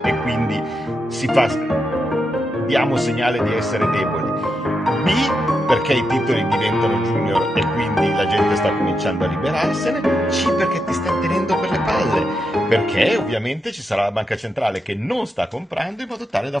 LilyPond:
<<
  \new Staff \with { instrumentName = "Honky-tonk piano" } { \time 2/4 \key aes \major \tempo 4 = 72 <g' ees'' g''>4. <f' f''>16 <ees' ees''>16 | <des' des''>16 <c' c''>16 <bes bes'>16 <c' c''>16 <des' des''>16 <ees' ees''>16 <f' f''>8 | <ees' c'' ees''>8 <ees'' ees'''>8. <c'' c'''>8 <bes' g'' bes''>16~ | <bes' g'' bes''>16 <c'' c'''>16 <des'' des'''>16 <bes' bes''>8 <g' g''>8 <bes' g'' bes''>16~ |
<bes' g'' bes''>8. <bes' bes''>8. <g' g''>8 | <aes' ees'' aes''>4 r8 <ees' ees''>8 | \key des \major <des' aes' des''>8 <des'' des'''>8. <c'' c'''>8 <bes' g'' bes''>16~ | <bes' g'' bes''>16 <c'' c'''>16 <bes' bes''>8 <aes' aes''>16 <f' f''>8 <ees' ees''>16 | }
  \new Staff \with { instrumentName = "Honky-tonk piano" } { \clef bass \time 2/4 \key aes \major ees,8 <ees bes>8 bes,8 <ees bes>8 | ees,8 ees8 bes,8 <ees bes>8 | <aes,, aes,>8 <ees,, ees,>8 <ees aes c'>8 <aes,, aes,>8 | ees,8 <ees g des'>8 bes,8 <ees g des'>8 |
bes,8 <ees g des'>8 ees,8 <ees g des'>8 | aes,8 <ees aes c'>8 ees,8 <ees aes c'>8 | \key des \major f,8 <f aes des'>8 f,8 <f aes des'>8 | ees,8 <g des' ees'>8 aes,8 <ges c' ees'>8 | }
>>